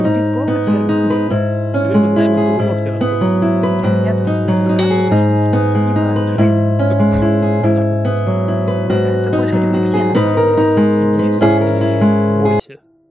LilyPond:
\new Staff \with { instrumentName = "Steel-string acoustic guitar" } { \time 3/4 \key gis \minor \tempo 4 = 142 << { dis'4 b4 dis'8 b'8 | e'4 cis'4 e'8 gis'8 | e'4 b4 e'8 b'8 | fis'4 dis'4 dis'16 fis'16 gis'8 |
dis'4 b4 dis'8 b'8 | e'4 cis'4 e'8 gis'8 | e'4 b4 e'8 b'8 | fis'4 dis'4 fis'8 gis'8 |
<b dis' b'>8 ais'8 dis'4. b'8 | <cis' e' gis'>8 ais'8 e'4. gis'8 | } \\ { gis,4. gis4. | gis,4. gis4. | gis,4. fis4. | gis,4. fis4. |
gis,4. gis4. | gis,4. gis4. | gis,4. fis4. | gis,4. fis4. |
gis,4. gis4. | gis,4. gis4. | } >> }